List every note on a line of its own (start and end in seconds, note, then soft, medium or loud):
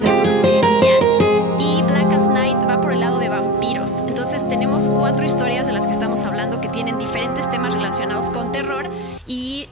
0.03 3.08 F3 medium
0.03 3.06 G#3 medium
0.03 3.08 G#3 medium
0.03 3.07 C4 medium
0.03 6.13 C4 medium
0.03 3.08 F4 medium
0.03 3.08 G4 medium
0.03 0.22 G4 loud
0.08 3.09 G4 medium
0.24 0.41 G#4 medium
0.44 0.60 C5 medium
0.63 0.79 A#4 medium
0.82 0.99 C5 medium
1.01 1.18 A#4 medium
1.20 1.37 G#4 medium
3.11 6.14 C#3 medium
3.11 6.14 G#3 medium
3.11 6.14 F4 medium
6.17 9.18 F3 medium
6.17 9.18 C4 medium
6.17 9.18 G4 medium
6.17 9.18 G#4 medium